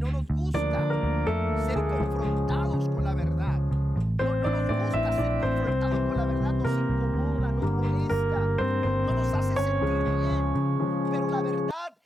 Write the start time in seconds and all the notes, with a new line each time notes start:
Already playing: D2
0.30 D2
0.54 D2 F3 A#3 D4 D5
0.78 D3
0.90 A#3 A#4
1.03 D2
1.27 F2 A3 A4
1.52 D2
1.75 D2 G#3 G#4
2.00 C#2 F3 G#3 C#4
2.25 C#2
2.49 C#2
2.74 C#3
2.98 C#2
3.22 D#2
3.47 C#2
3.71 C#2
3.96 A1
4.19 A1 C4 C5
4.44 A1 D4 D5
4.69 A2 E3 A3 C4 D4 D5
4.94 A1 E4 E5
5.18 A#1 D4 D5
5.43 A1 C4 C5
5.67 C2 C4 C5
5.91 E3 G3 C4
6.16 C2
6.40 C2
6.64 C3 A#3 A#4
6.89 C2
7.14 D2
7.38 C2
7.62 G1 D3 G3 A#3
8.10 G1 A#3 A#4
8.36 G1
8.58 G2 C4 C5
8.83 G1 C4 C5
9.09 A#1
9.33 G1
9.56 G1 C#4 C#5
9.81 C#2 C#3 F3 G#3
10.07 C#2
10.31 C#2
10.55 C#3
10.80 C#3 F3 G#3